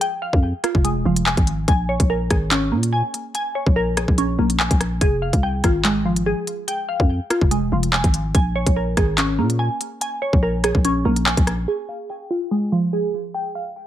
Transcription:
0.00 0.64 F3 medium
0.00 0.43 G#3 loud
0.00 0.22 F4 medium
0.00 0.85 G#4 loud
0.00 1.26 G5 loud
0.00 closed hi-hat medium
0.22 1.47 F5 medium
0.33 0.53 F2 loud
0.33 kick medium
0.64 1.68 F4 medium
0.64 cross-stick loud
0.64 closed hi-hat medium
0.75 0.97 F1 loud
0.75 kick medium
0.84 1.68 G#3 medium
0.84 closed hi-hat medium
0.96 1.05 E1 loud
1.05 1.36 F1 loud
1.05 1.68 F3 medium
1.16 closed hi-hat medium
1.26 1.67 G#5 loud
1.26 clap loud
1.37 1.67 G#1 loud
1.37 kick loud
1.37 closed hi-hat medium
1.47 closed hi-hat medium
1.68 1.99 A#1 loud
1.68 2.91 G#5 loud
1.68 kick loud
1.68 closed hi-hat medium
1.89 3.14 C#5 medium
2.00 2.29 A#1 loud
2.00 kick medium
2.00 closed hi-hat medium
2.10 3.35 A#4 medium
2.30 2.74 G#1 loud
2.30 3.55 G#4 medium
2.30 kick loud
2.30 cross-stick loud
2.30 closed hi-hat medium
2.51 3.76 C#4 loud
2.51 clap loud
2.51 closed hi-hat medium
2.72 3.02 A#2 loud
2.72 3.97 A#3 medium
2.83 closed hi-hat medium
2.93 3.34 G#5 loud
3.14 closed hi-hat medium
3.35 4.58 G#5 loud
3.35 closed hi-hat medium
3.55 4.80 C#5 medium
3.66 4.06 A#1 loud
3.66 kick medium
3.76 5.01 A#4 loud
3.97 5.00 G#4 medium
3.97 cross-stick loud
3.97 closed hi-hat medium
4.08 4.38 A#1 loud
4.08 kick medium
4.18 5.01 C#4 loud
4.18 closed hi-hat medium
4.39 4.69 A#1 loud
4.39 5.01 A#3 medium
4.50 closed hi-hat medium
4.59 5.01 G#5 loud
4.59 clap loud
4.71 5.00 A#1 loud
4.71 kick loud
4.71 closed hi-hat medium
4.80 cross-stick loud
4.80 closed hi-hat medium
5.01 5.32 F1 loud
5.01 6.25 G#4 loud
5.01 kick loud
5.01 closed hi-hat medium
5.22 6.47 F5 medium
5.33 5.63 C2 loud
5.33 kick medium
5.33 closed hi-hat medium
5.43 6.67 G5 medium
5.64 6.34 G#1 loud
5.64 6.89 F4 medium
5.64 kick loud
5.64 cross-stick loud
5.64 closed hi-hat medium
5.85 7.10 G#3 medium
5.85 clap loud
5.85 closed hi-hat medium
6.05 7.30 F3 medium
6.16 closed hi-hat medium
6.26 7.51 G#4 loud
6.47 closed hi-hat medium
6.68 7.93 G5 loud
6.68 closed hi-hat medium
6.89 8.14 F5 medium
7.00 7.20 F2 loud
7.00 kick medium
7.30 8.35 F4 medium
7.30 cross-stick loud
7.30 closed hi-hat medium
7.41 7.64 F1 loud
7.41 kick medium
7.51 8.35 G#3 medium
7.51 closed hi-hat medium
7.62 7.72 E1 loud
7.72 8.03 F1 loud
7.72 8.35 F3 medium
7.83 closed hi-hat medium
7.93 8.33 G#5 loud
7.93 clap loud
8.04 8.33 G#1 loud
8.04 kick loud
8.04 closed hi-hat medium
8.14 closed hi-hat medium
8.35 8.65 A#1 loud
8.35 9.58 G#5 loud
8.35 kick loud
8.35 closed hi-hat medium
8.56 9.81 C#5 loud
8.66 8.96 A#1 loud
8.66 kick medium
8.66 closed hi-hat medium
8.76 10.01 A#4 medium
8.97 9.40 G#1 loud
8.97 10.22 G#4 medium
8.97 kick loud
8.97 cross-stick loud
8.97 closed hi-hat medium
9.18 10.43 C#4 medium
9.18 clap loud
9.18 closed hi-hat medium
9.39 9.69 A#2 loud
9.39 10.64 A#3 medium
9.50 closed hi-hat medium
9.59 10.00 G#5 loud
9.81 closed hi-hat medium
10.01 11.25 G#5 loud
10.01 closed hi-hat medium
10.22 11.47 C#5 medium
10.33 10.73 A#1 loud
10.33 kick medium
10.43 11.68 A#4 loud
10.64 11.67 G#4 medium
10.64 cross-stick loud
10.64 closed hi-hat medium
10.75 11.04 A#1 loud
10.75 kick medium
10.85 11.68 C#4 loud
10.85 closed hi-hat medium
11.05 11.36 A#1 loud
11.05 11.68 A#3 medium
11.16 closed hi-hat medium
11.26 11.68 G#5 loud
11.26 clap loud
11.37 11.67 A#1 loud
11.37 kick loud
11.37 closed hi-hat medium
11.47 cross-stick loud
11.47 closed hi-hat medium
11.68 12.92 G#4 loud
11.89 13.14 F5 medium
12.10 13.33 G5 medium
12.31 13.56 F4 medium
12.51 13.76 G#3 medium
12.72 13.87 F3 medium
12.93 13.87 G#4 medium
13.34 13.87 G5 loud
13.55 13.87 F5 medium

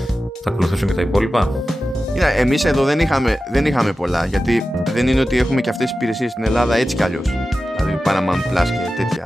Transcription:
0.00 0.45 A#4 medium
0.09 0.28 A#1 loud
0.09 kick loud
0.09 closed hi-hat medium
0.35 closed hi-hat medium
0.48 0.58 A#2 loud
0.48 0.86 G4 medium
0.62 snare loud
0.62 clap medium
0.62 closed hi-hat medium
0.76 0.85 A#1 medium
0.88 2.17 D3 medium
0.88 2.18 A3 medium
0.88 2.18 C4 medium
0.88 1.43 A4 loud
0.88 kick medium
0.88 closed hi-hat medium
1.02 1.20 A#1 medium
1.15 kick loud
1.15 closed hi-hat medium
1.41 1.60 C2 loud
1.41 1.55 A#4 medium
1.41 kick medium
1.41 closed hi-hat medium
1.55 1.80 C5 medium
1.68 snare loud
1.68 clap medium
1.68 closed hi-hat loud
1.81 1.91 A#1 medium
1.81 2.06 C5 medium
1.95 2.04 A1 loud
1.95 open hi-hat medium
2.08 2.17 G#1 medium
2.08 2.60 D5 medium
2.22 2.49 G1 loud
2.22 kick loud
2.22 closed hi-hat loud
2.48 2.83 F3 medium
2.48 2.84 A3 medium
2.48 2.84 A#3 medium
2.48 2.84 C4 medium
2.48 closed hi-hat medium
2.61 2.80 F1 loud
2.61 3.02 D5 medium
2.74 snare loud
2.74 clap medium
2.74 closed hi-hat medium
2.88 closed hi-hat soft
3.01 3.20 G1 medium
3.01 3.42 G5 loud
3.01 kick medium
3.01 closed hi-hat medium
3.15 closed hi-hat soft
3.28 kick loud
3.28 closed hi-hat medium
3.41 3.66 F5 medium
3.54 3.73 A#1 loud
3.54 3.78 F3 soft
3.54 3.78 A3 soft
3.54 3.78 A#3 soft
3.54 3.78 C4 medium
3.54 kick medium
3.54 closed hi-hat medium
3.81 3.90 G2 loud
3.81 snare loud
3.81 clap medium
3.81 closed hi-hat loud
4.07 4.17 G1 loud
4.07 open hi-hat medium
4.21 4.30 F#1 loud
4.33 4.52 F1 loud
4.33 5.09 D#3 medium
4.33 5.10 G3 medium
4.33 5.10 A#3 medium
4.33 4.40 G5 loud
4.33 kick loud
4.33 closed hi-hat medium
4.48 4.60 G5 loud
4.60 4.73 D#5 medium
4.60 closed hi-hat medium
4.74 4.83 F2 loud
4.74 4.86 D#5 loud
4.86 5.15 C5 loud
4.86 snare loud
4.86 clap medium
4.86 closed hi-hat medium
5.00 5.10 F1 medium
5.13 5.28 A#4 medium
5.13 kick loud
5.13 closed hi-hat medium
5.27 5.36 F1 medium
5.27 5.33 C5 medium
5.27 closed hi-hat soft
5.40 6.16 F3 medium
5.40 6.16 A3 medium
5.40 6.16 B3 medium
5.40 5.53 A#4 medium
5.40 kick loud
5.40 crash medium
5.54 5.66 D5 medium
5.67 5.79 F5 medium
5.80 6.43 F5 medium
6.46 6.74 C2 loud
6.46 8.55 A#3 medium
6.46 8.55 C4 medium
6.46 8.55 D#4 medium
6.46 8.55 G4 medium
6.46 8.56 C5 medium
6.46 kick loud
6.46 crash loud
6.72 closed hi-hat medium
6.86 7.05 A#1 medium
6.99 snare loud
6.99 clap medium
6.99 closed hi-hat medium
7.26 7.44 C2 medium
7.26 7.56 F5 medium
7.26 kick loud
7.26 closed hi-hat medium
7.52 7.96 D#5 loud
7.52 kick loud
7.52 closed hi-hat medium
7.79 7.98 D#2 loud
7.79 kick loud
7.79 closed hi-hat medium
7.94 8.33 D5 loud
8.05 8.15 C3 loud
8.05 snare loud
8.05 clap loud
8.05 closed hi-hat loud
8.32 8.41 C2 medium
8.32 8.46 D#5 medium
8.32 open hi-hat medium
8.46 8.55 B1 loud
8.59 8.77 A#1 loud
8.59 9.16 A#3 medium
8.59 9.16 D4 medium
8.59 9.16 F4 medium
8.59 9.16 A4 medium
8.59 9.16 C5 medium
8.59 8.89 F5 loud
8.59 kick loud
8.59 closed hi-hat loud
8.85 9.16 A5 loud
8.85 closed hi-hat medium
8.99 9.08 A#2 loud
9.11 snare loud
9.11 clap medium
9.11 closed hi-hat medium

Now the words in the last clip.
θα ακολουθήσουν και τα υπόλοιπα; Εμεί εμείς εδώ δεν είχαμε, δεν είχαμε πολλά γιατί δεν είναι ότι έχουμε και αυτές τις υπηρεσίες στην Ελλάδα έτσι κι αλλιώς δηλαδή Paramount Plus και τέτοια,